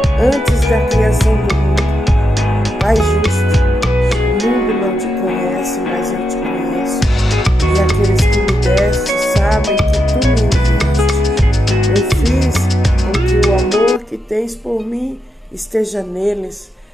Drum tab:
CC |----------------|----------------|----------------|x---------------|
HH |x-x-x-x-x-x-x-x-|x-x-x-x-x-x-x-x-|----------------|x-x-x-x-x-x-x-x-|
SH |----------------|----------------|----------------|xxxxxxxxxxxxxxxx|
SD |---r------r-r---|---r--r---r-r---|----------------|---r--r---r-r---|
BD |o--o----o-----o-|---o----o-------|----------------|o--o----o-------|

CC |----------------|----------------|
HH |x-x-x-x-x-x-x-x-|x-x-x-x-x-x-x-x-|
SH |xxxxxxxxxxxxxxxx|xxxxxxxxxxxxxxxx|
SD |---r------r-r---|---r--r---r-r---|
BD |o--o----o-----o-|---o----o-------|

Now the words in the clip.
antes da criação do mundo. Pai justo, o mundo não te conhece, mas eu te conheço, e aqueles que me deste sabem que tu me enviaste. Eu fiz com que o amor que tens por mim esteja neles,